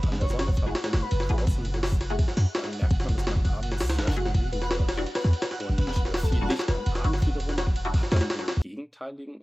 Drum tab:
RD |x---x---x---x---x-x-x---x---x---|x---x---x---x-x-x-------x---x---|x---x---x---x---x---x-x-x-x-x---|x---x---x---x---x-x---x-x---x---|
HH |--------------------------------|--------------------o-----------|--------------------------------|--------------------------------|
SD |--o---o-o-------o-o-o-----o---o-|------o-o---o-----o-o---o-o-----|--o---o-o---------o-o-o-o-o---o-|------o-o---o-o---o-o---o-o-----|
BD |o---o-----o-o-------------------|o---------o-----o-------------o-|o---o-----o-o-------------------|o---------o-------------------o-|

RD |x---x---x---x---x-x-x---x---x---|x---x---x---x-x-x---xxx-x---x---|
HH |--------------------------------|--------------------------------|
SD |--o---o-o-------o-o-o-----o---o-|------o-o---------o-ooo-o-o-o---|
BD |o---o-----o-o-------------------|o---------o-----o-------------o-|